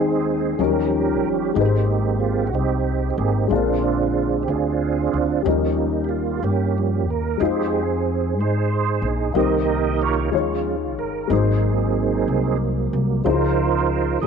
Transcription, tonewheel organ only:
Already playing: D#3 G#3 C4 D#4 G#4
0.59 F3 G3 C#4 G4 A#4
1.55 G#3 A#3 C4 D#4 G4
2.20 F4
2.47 F#4
2.55 C4 D#4 G4
3.10 G4
3.18 A#3 C4 G4 G#4
3.49 D3 G#3 C4 D4 F4
4.43 G4
4.50 D4 F4 G#4
5.48 F3 G3 A#3 C#4 D#4
6.04 G4
6.09 F4
6.44 A#3 C#4 G4
6.78 F3 G3 C#4
7.10 A#4
7.40 G#3 C4 D#4 G4 G#4
8.40 D#4 G#4 C5
9.36 D#3 A#3 D#4 G4 A#4 D#5
10.02 F4 C#5
10.32 F3 G#3 C#4
10.99 A#4
11.31 F#3 A#3 C4 D#4 G#4
13.25 F3 D#4 F4 A#4 C5
14.20 E3 A#3 E4 G#4 D#5

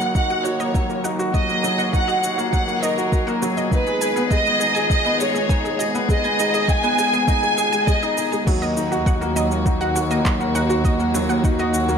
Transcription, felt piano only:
Already playing: F#3 D#4 F#4
0.00 A#3
0.15 D#4
0.30 F#4
0.45 F#4
0.60 A#3
0.75 F#3
0.90 A#3
1.05 D#4
1.19 F#4
1.35 F#4
1.49 A#3
1.64 F#3
1.79 A#3
1.94 D#4
2.08 F#4
2.23 F#4
2.38 A#3
2.53 F#3
2.68 A#3
2.83 D#4
2.97 F#4
3.12 F#4
3.27 A#3
3.42 F#3
3.58 A#3
3.73 D#4
3.87 G#4
4.02 G#4
4.17 B3
4.32 G#3
4.47 B3
4.62 D#4
4.76 G#4
4.91 G#4
5.06 B3
5.21 G#3
5.35 B3
5.50 D#4
5.65 G#4
5.80 G#4
5.95 B3
6.10 G#3
6.24 B3
6.39 D#4
6.54 G#4
6.69 G#4
6.83 B3
6.98 G#3
7.13 B3
7.28 D#4
7.43 G#4
7.58 G#4
7.73 G#3
7.88 G#3
8.03 D#4
8.17 D#4
8.32 G#3
8.47 F#3
8.62 A#3
8.77 D#4
8.92 F#4
9.07 F#4
9.21 A#3
9.36 F#3
9.51 A#3
9.66 D#4
9.80 F#4
9.96 F#4
10.10 A#3
10.25 F#3
10.40 A#3
10.55 D#4
10.69 F#4
10.85 F#4
10.99 A#3
11.14 F#3
11.29 A#3
11.44 D#4
11.59 F#4
11.73 F#4
11.89 A#3

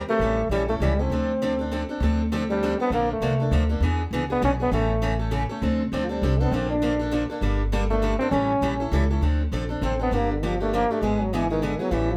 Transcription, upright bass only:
0.19 A1
0.49 A#1
0.80 C#2
1.10 D2
2.00 D2
2.90 A#1
3.21 C2
3.51 D2
3.80 E2
4.11 C#2
4.42 B1
4.72 A1
5.62 D2
5.92 D2
6.22 C2
6.51 A#1
7.41 G1
8.31 A1
8.61 A#1
8.91 C#2
9.21 D2
9.52 A#1
9.81 A1
10.11 G1
11.02 G#1
11.91 A1

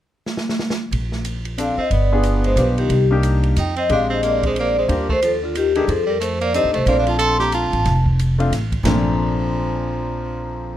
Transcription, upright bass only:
0.91 A#1
1.77 muted upright bass stroke
1.90 G1
2.56 B1
2.89 C2
3.57 F2
3.89 A#1
4.88 D#2
5.88 F2
6.64 D#2
6.76 C2
6.86 A#1
7.73 A1
7.86 F1
8.50 A1
8.83 A#1

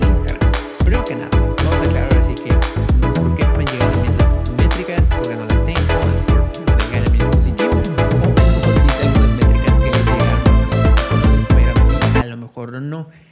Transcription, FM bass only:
0.02 E1
0.41 G#1
0.80 E1
1.32 G#1
1.59 E1
1.85 F1
2.11 E1
2.50 E1
2.76 G#1
3.02 B1
3.15 E2
3.55 E1
3.81 G#1
3.94 F#1
4.07 F1
4.20 E1
4.59 G#1
4.98 E1
5.50 G#1
5.76 E1
6.02 F1
6.28 E1
6.68 E1
6.94 G#1
7.20 B1
7.33 E2
7.72 E1
7.98 G#1
8.11 B1
8.24 A#1
8.37 A1
8.63 A1
9.02 A1
9.15 A2
9.42 A1
9.68 C2
9.93 A1
10.20 A#1
10.46 A1
10.72 A1
11.11 A1
11.24 A2
11.50 A1
11.76 A1
12.02 A1

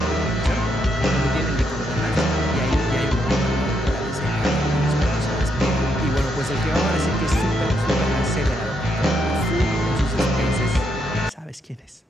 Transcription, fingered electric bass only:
Already playing: D#2
0.27 A1
0.45 A1
0.84 A1
1.01 C2
1.39 A1
1.96 A1
2.14 D#2
2.54 A1
2.73 A1
3.11 A1
3.28 C2
3.67 A1
4.24 A1
4.42 D2
5.02 A1
5.41 A1
5.58 C2
5.97 A1
6.55 A1
6.73 D#2
7.11 A1
7.31 A1
7.69 A1
7.87 C2
8.27 A1
8.84 A1
9.02 D#2
9.40 A1
9.59 A1
9.99 A1
10.17 C2
10.56 A1
11.14 A1

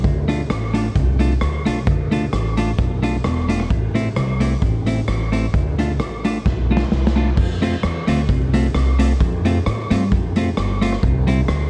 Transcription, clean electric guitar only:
0.28 A3 D4 F4
0.74 A3 D4 F4
1.19 A3 D4 F4
1.66 A3 D4 F4
2.11 A3 D4 F4
2.57 A3 D4 F4
2.79 muted clean electric guitar stroke
3.02 A3 D4 F4
3.49 A3 D4 F4
3.95 A3 C4 E4
4.40 A3 C4 E4
4.86 A3 C4 E4
5.32 A3 C4 E4
5.79 A3 D4 F4
6.25 A3 D4 F4
6.71 A3 D4 F4
7.16 A3 D4 F4
7.62 A3 C4 F4
7.83 muted clean electric guitar stroke
8.07 A3 C4 F4
8.54 A3 C4 F4
8.75 muted clean electric guitar stroke
8.99 A3 C4 F4
9.45 A3 C4 F4
9.66 muted clean electric guitar stroke
9.90 A3 C4 F4
10.36 A3 C4 F4
10.57 muted clean electric guitar stroke
10.82 A3 C4 F4
11.27 G3 C4 E4
11.48 muted clean electric guitar stroke

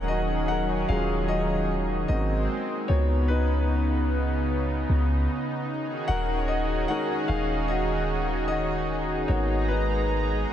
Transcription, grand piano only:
Already playing: A#4 F#5
0.08 F#4 D#5
0.48 A#4 F#5
0.89 F#3 G#3 C#4 F4 G#4 F5
1.28 F#4 D#5
2.08 A#3 C4 F#4 D#5
2.88 B3 D#4 F#4 C#5
3.28 D#4 B4
6.08 A#4 F#5
6.48 F#4 D#5
6.88 G#3 C#4 D#4 F#4 A#4 F#5
7.28 G#4 F5
7.68 F#4 D#5
8.48 F#4 D#5
9.28 A#3 B3 F#4 C#5
9.68 D#4 B4

